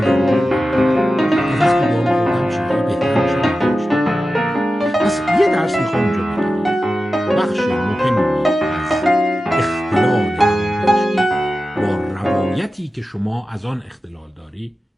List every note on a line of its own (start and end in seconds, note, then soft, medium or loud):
0.02 0.33 C#3 medium
0.02 0.37 F#3 medium
0.02 0.37 G#3 medium
0.02 0.26 C4 soft
0.02 0.35 C#4 medium
0.06 0.37 A#3 soft
0.06 0.37 F4 medium
0.28 0.71 C4 medium
0.33 0.75 C3 medium
0.51 0.89 D#2 medium
0.51 0.89 D#3 medium
0.73 0.94 C4 medium
0.78 1.20 C3 medium
0.95 1.25 F#3 medium
0.95 1.25 G#3 soft
0.95 1.25 A#3 medium
0.95 1.25 C4 soft
0.95 1.26 F4 medium
1.19 1.30 D#4 medium
1.23 1.35 D#3 medium
1.32 1.62 D#4 medium
1.36 1.76 C#2 medium
1.36 1.64 D#3 medium
1.60 2.05 F4 loud
1.65 1.80 F3 medium
1.81 2.09 F3 medium
1.81 2.12 C4 medium
1.81 2.12 C#4 medium
1.81 2.13 D#4 medium
2.06 2.64 F4 medium
2.10 2.66 F3 medium
2.26 2.65 G#1 medium
2.69 3.02 F3 medium
2.69 3.01 C4 medium
2.69 3.00 C#4 medium
2.69 3.02 D#4 medium
3.01 3.43 C#3 medium
3.01 3.43 C#4 medium
3.15 3.55 F2 medium
3.15 3.54 F3 medium
3.43 3.50 D#3 medium
3.43 3.48 D#4 medium
3.60 3.68 B2 medium
3.60 3.92 F3 medium
3.60 3.92 G#3 soft
3.60 3.67 B3 medium
3.60 3.92 D#4 medium
3.90 4.05 D3 medium
3.90 4.53 D4 medium
4.06 4.47 A#1 medium
4.06 4.47 D3 medium
4.35 4.53 A#3 medium
4.35 4.80 A#4 medium
4.54 4.86 G#3 medium
4.54 4.86 A#3 soft
4.54 4.84 D4 medium
4.81 4.86 D5 medium
4.86 4.91 D4 medium
4.94 5.29 D#5 medium
5.00 5.41 D#2 medium
5.00 5.29 D#4 medium
5.28 5.72 F5 medium
5.33 5.75 F4 medium
5.46 5.78 F#3 soft
5.46 5.79 C#4 soft
5.46 5.79 D#4 medium
5.74 6.32 E5 medium
5.78 6.34 E4 medium
5.93 6.32 E2 medium
5.93 6.32 G#3 medium
6.37 6.69 E3 medium
6.37 6.68 F#3 soft
6.37 6.69 G#3 soft
6.37 6.69 D4 medium
6.65 7.10 F#4 medium
6.65 7.13 F#5 medium
6.82 7.22 G#2 medium
7.13 7.27 D#4 medium
7.13 7.27 D#5 medium
7.27 7.58 F#3 soft
7.27 7.58 G#3 soft
7.27 7.58 C4 medium
7.27 7.37 C#5 medium
7.31 7.38 C#4 medium
7.58 7.99 B3 medium
7.58 8.03 B4 medium
7.70 8.10 D2 medium
7.99 8.15 C4 medium
7.99 8.42 C5 medium
8.16 8.47 E3 medium
8.16 8.47 F#3 soft
8.16 8.47 C4 soft
8.16 8.48 D4 medium
8.45 8.87 D#4 medium
8.45 8.86 D#5 medium
8.61 8.99 D#2 medium
8.91 8.96 D#4 medium
8.91 8.96 D#5 medium
9.02 9.33 F#3 medium
9.02 9.34 C#4 soft
9.02 9.34 D#4 medium
9.02 9.46 F4 medium
9.06 9.51 F5 medium
9.46 9.86 E2 medium
9.51 9.92 E4 medium
9.51 9.96 E5 loud
9.92 10.24 E3 medium
9.92 10.24 F#3 soft
9.92 10.25 G#3 soft
9.92 10.24 D4 medium
9.96 10.37 F#4 medium
9.96 10.37 F#5 medium
10.39 10.78 G#2 medium
10.39 10.82 G#4 medium
10.39 10.82 G#5 medium
10.82 11.15 F#3 soft
10.82 11.15 G#3 soft
10.82 11.16 C4 medium
10.87 11.14 G#4 medium
10.87 11.17 G#5 medium
11.17 12.06 F#4 medium
11.17 12.06 F#5 medium
11.31 11.71 D2 medium
11.75 12.09 E3 soft
11.75 12.09 F#3 soft
11.75 12.09 C4 soft
11.75 12.09 D4 soft
12.24 12.51 C#3 medium
12.24 12.51 C4 soft
12.24 12.52 D#4 soft
12.24 12.51 F4 medium
12.24 12.53 C#5 medium